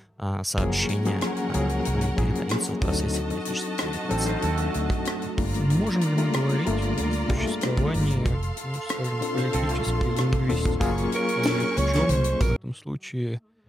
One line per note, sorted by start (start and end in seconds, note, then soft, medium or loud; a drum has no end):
0.57 0.83 F#1 medium
0.57 0.88 F3 medium
0.57 0.88 F#3 loud
0.57 0.88 A#3 medium
0.57 0.88 C#4 medium
0.57 2.78 C#4 medium
0.57 0.89 G#4 loud
0.57 2.78 A#4 medium
0.57 2.78 F#5 medium
0.57 kick medium
0.57 closed hi-hat medium
0.74 closed hi-hat soft
0.89 closed hi-hat medium
1.05 1.36 F3 medium
1.05 1.36 F#3 medium
1.05 1.36 A#3 medium
1.05 1.36 C#4 medium
1.05 1.37 G#4 medium
1.05 closed hi-hat soft
1.21 cross-stick medium
1.21 closed hi-hat medium
1.36 closed hi-hat soft
1.53 1.79 C#2 medium
1.53 1.95 F3 medium
1.53 1.94 F#3 medium
1.53 1.94 A#3 medium
1.53 1.94 C#4 medium
1.53 1.95 G#4 medium
1.53 closed hi-hat medium
1.69 closed hi-hat soft
1.85 2.11 C2 medium
1.85 closed hi-hat medium
2.01 closed hi-hat soft
2.17 2.31 A#1 medium
2.17 2.82 F3 medium
2.17 2.81 F#3 medium
2.17 2.82 A#3 medium
2.17 2.82 C#4 medium
2.17 2.82 G#4 medium
2.17 kick medium
2.17 closed hi-hat medium
2.35 closed hi-hat soft
2.49 cross-stick medium
2.49 closed hi-hat medium
2.66 closed hi-hat soft
2.82 3.31 D2 medium
2.82 3.84 F#3 medium
2.82 3.84 C4 medium
2.82 3.85 D4 medium
2.82 3.85 D#4 medium
2.82 5.34 F#4 medium
2.82 3.85 A4 medium
2.82 5.34 D#5 medium
2.82 5.34 A5 medium
2.82 kick medium
2.82 open hi-hat medium
2.98 closed hi-hat medium
3.14 closed hi-hat medium
3.30 closed hi-hat soft
3.45 closed hi-hat medium
3.62 closed hi-hat soft
3.78 cross-stick medium
3.78 closed hi-hat medium
3.93 closed hi-hat soft
4.09 4.35 A1 medium
4.09 4.90 F#3 medium
4.09 4.90 C4 medium
4.09 4.26 C4 soft
4.09 4.90 D4 medium
4.09 4.91 D#4 medium
4.09 4.26 A4 medium
4.09 4.91 A4 medium
4.09 closed hi-hat medium
4.26 4.42 D#4 medium
4.26 4.41 C5 medium
4.26 cross-stick soft
4.26 closed hi-hat soft
4.42 4.67 D#2 medium
4.42 4.58 C4 medium
4.42 4.57 A4 medium
4.42 closed hi-hat medium
4.57 5.34 A3 soft
4.57 5.34 F#4 medium
4.57 closed hi-hat soft
4.74 4.87 D2 medium
4.74 closed hi-hat medium
4.90 kick medium
4.90 closed hi-hat soft
5.05 cross-stick medium
5.05 closed hi-hat medium
5.22 closed hi-hat soft
5.37 5.87 G1 medium
5.37 6.02 G3 medium
5.37 6.02 A3 medium
5.37 6.02 A#3 medium
5.37 6.02 D4 medium
5.37 6.02 F4 medium
5.37 8.22 F4 medium
5.37 8.22 D5 medium
5.37 8.22 A#5 medium
5.37 kick medium
5.37 open hi-hat medium
5.54 closed hi-hat medium
5.70 closed hi-hat medium
5.86 closed hi-hat soft
6.01 closed hi-hat medium
6.17 6.47 G3 medium
6.17 6.48 A3 medium
6.17 6.48 A#3 medium
6.17 6.48 D4 medium
6.17 6.48 F4 medium
6.17 closed hi-hat soft
6.33 cross-stick loud
6.33 closed hi-hat medium
6.49 closed hi-hat soft
6.65 6.91 G1 medium
6.65 7.06 G3 medium
6.65 7.06 A3 medium
6.65 7.06 A#3 medium
6.65 7.06 D4 medium
6.65 7.06 F4 medium
6.65 closed hi-hat medium
6.82 cross-stick soft
6.82 closed hi-hat soft
6.97 7.23 D2 medium
6.97 closed hi-hat medium
7.13 closed hi-hat soft
7.29 7.42 C2 medium
7.29 8.10 G3 medium
7.29 8.10 A#3 medium
7.29 8.10 D4 medium
7.29 8.10 F4 medium
7.29 7.37 G#4 medium
7.29 kick medium
7.29 closed hi-hat medium
7.37 8.14 A3 medium
7.47 closed hi-hat soft
7.61 cross-stick medium
7.61 closed hi-hat medium
7.77 kick medium
7.77 closed hi-hat soft
7.94 8.19 G1 medium
7.94 open hi-hat medium
8.10 closed hi-hat soft
8.25 8.50 F1 medium
8.25 10.77 A4 medium
8.25 10.77 F5 medium
8.25 10.77 C6 medium
8.25 kick medium
8.25 closed hi-hat medium
8.42 closed hi-hat soft
8.57 closed hi-hat medium
8.73 closed hi-hat soft
8.89 cross-stick medium
8.89 closed hi-hat medium
9.04 closed hi-hat soft
9.21 10.01 A#2 medium
9.21 10.01 C4 medium
9.21 10.02 D4 medium
9.21 10.02 F4 medium
9.21 10.02 A4 medium
9.21 closed hi-hat medium
9.37 9.53 C5 medium
9.37 cross-stick soft
9.37 closed hi-hat soft
9.53 9.78 C2 medium
9.53 9.69 C4 medium
9.53 9.68 A4 medium
9.53 closed hi-hat medium
9.69 10.61 A3 soft
9.69 10.61 F4 medium
9.69 closed hi-hat soft
9.85 9.98 A#1 medium
9.85 closed hi-hat medium
10.01 kick medium
10.01 closed hi-hat soft
10.16 cross-stick medium
10.16 closed hi-hat medium
10.33 kick medium
10.33 closed hi-hat soft
10.48 10.74 D#1 medium
10.48 10.69 A#3 medium
10.48 10.69 C4 medium
10.48 10.69 D4 medium
10.48 10.69 F4 medium
10.48 10.69 A4 medium
10.48 open hi-hat medium
10.65 kick medium
10.65 closed hi-hat medium
10.80 11.06 F#1 loud
10.80 11.61 F#3 loud
10.80 11.61 A#3 loud
10.80 11.61 C#4 loud
10.80 12.56 C#4 loud
10.80 11.61 F4 loud
10.80 11.62 G#4 loud
10.80 12.56 C#6 loud
10.80 kick loud
10.80 closed hi-hat medium
10.80 tambourine medium
10.98 closed hi-hat soft
11.12 11.80 A#4 loud
11.12 closed hi-hat medium
11.12 tambourine soft
11.29 closed hi-hat soft
11.43 snare loud
11.43 tambourine medium
11.60 closed hi-hat medium
11.77 12.02 C#2 medium
11.77 12.12 C#5 loud
11.77 closed hi-hat medium
11.77 tambourine soft
11.93 snare soft
11.93 closed hi-hat soft
12.09 12.33 C2 medium
12.09 12.44 C5 loud
12.09 closed hi-hat medium
12.24 closed hi-hat medium
12.41 12.53 A#1 medium
12.41 12.56 A#4 loud
12.41 kick medium
12.41 closed hi-hat medium
12.41 tambourine medium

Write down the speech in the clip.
э, сообщения, которые передаются в процессе политической коммуникации. Можем ли мы говорить о существовании, ну, скажем, политической лингвистики? И в чем в этом случае